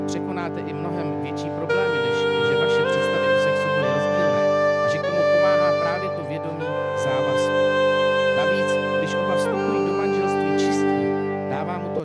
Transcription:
Already playing: G2 D3 C4
1.69 A#4
2.84 C5
3.82 D5
5.03 D5
6.61 C5
9.45 A#4
9.53 G4
9.68 D4
11.97 A#4

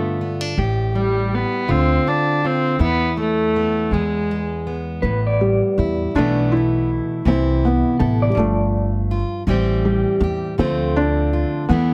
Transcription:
Already playing: G2 D3 A3 B3 D4 F4
0.21 B3
0.41 D4
0.57 A1 A2 G4
0.95 G3
1.34 B3
1.68 D2 D3 C4 F4
2.07 C4 D4
2.44 C4 F4
2.79 E2 B3 E4
3.17 A3
3.56 B3
3.91 E2 G#3 G#4
4.31 G#3
4.67 B3
5.02 A1 A2 B4
5.27 D5
5.41 G3
5.78 E2 E4
6.15 B1 B2 E3 A3 B3 D4 E4
6.52 E4
7.25 C2 C3 E3 C4 E4
7.30 E3
7.65 B3
7.99 A1 E4 A4
8.22 D5
8.29 G3
8.35 G1 G2 F3 A3
9.11 F4
9.47 A1 A2 E3 G3 C4 G4
9.85 G3
10.20 E2 G4
10.58 D2 D3 F3 A3 C4 F4
10.96 D4
11.33 F4
11.69 E2 E3 A3 B3 E4

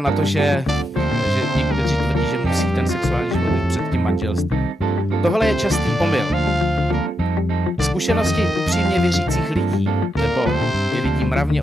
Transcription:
0.06 G2 F3 G3 A#3 C4 D4 F4 A4 A#4
0.23 G3
0.35 F3 G3 A#3 C4 D4 F4 G4 A4
0.52 F3
0.66 D2 D3 G3 C4 D4 F4 A4 D5
0.95 D2 C3 F3 A#3 D4 A4 C5
0.99 C4
1.12 A#2 D3
1.26 G2
1.41 D3 A#3 D4 A4
1.55 D2 F3 A#3 D4 A4
1.70 A#2 G3 A#4
1.75 A#3
1.84 F3
2.00 D3
2.14 A#2 F3 G3 A#3 C4 D4 F4 A4 A#4
2.18 A#3
2.44 F2 G2 G3 C4 D#4 G4 A4
2.48 G3
2.59 G3
2.73 G3 C4 D#4, muted clean electric guitar stroke
2.89 F2 F3 F4
3.04 C2 D#3
3.19 G3 C4 F4 A4
3.31 F2 A2 G3 A3 C4 D#4 A4
3.48 F2 D#3 G3 C4 F4 G4
3.63 F2
3.78 D#3 C4 D#4 A4, muted fingered electric bass stroke
3.92 F2 G3 C4 D#4 A4
4.08 G3 C4 F4 A4
4.21 F2 F3
4.38 D3
4.50 C2 D#3 G3 C4 D#4 A4
4.80 G2 F3 G3 A#3 C4 D4 F4 A4
4.98 G3
5.10 F3 G3 A#3 C4 D4 F4 A4
5.28 F3
5.41 D2 C3 D3 G3 C4 F4 A4 C5
5.57 muted fingered electric bass stroke
5.70 D2 D3 F3 A#3 D4 A4 D5
5.87 A#2 D3
6.00 G2 F3 A#3 D4 A4
6.18 D3
6.30 D2 F3 A#3 D4 F4 A4 F5
6.47 G3
6.61 F3
6.78 D3
6.89 A#2 F3 G3 A#3 C4 D4 F4 A4
6.93 A#4
7.19 F2 G3 C4 D#4 A4
7.37 G3
7.49 G3 C4 D#4 A4
7.66 F3
7.78 C2 D3 D#3 D4 D5
7.95 G3 C4 F4 A4
8.08 F2 D#3 G3 C4 D#4 A4 D#5
8.13 D#4
8.24 F2 D#3 G3 C4 F4 A4
8.38 F2
8.53 D#3, muted fingered electric bass stroke
8.66 F2 G3 C4 D#4 A4
8.72 F3 F4 F5
8.83 G3 C4 F4 C5
8.97 F2 F3
9.14 D3
9.26 C2 A2 D#3 G3 C4 D#4 A4
9.30 A4
9.35 A3
9.55 G2 F3 G3 A#3 C4 D4 F4 A4
9.73 G3
9.86 F3 G3 A#3 C4 D4 F4 A4
10.02 F3
10.15 D2 A#2 G3 C4 F4 A4 A#4, muted clean electric guitar stroke
10.20 A#3
10.45 D2 C3 F3 A#3 C4 D4 A4 C5
10.61 A#2 D3
10.74 G2
10.92 D3
11.04 D2 F3 A#3 D4 A4
11.22 G3
11.36 F3
11.50 D3

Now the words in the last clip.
na to, že, že někteří tvrdí, že musí ten sexuální život být před tím manželstvím. Tohle je častý omyl. Zkušenosti upřímně věřících lidí, nebo i lidí mravně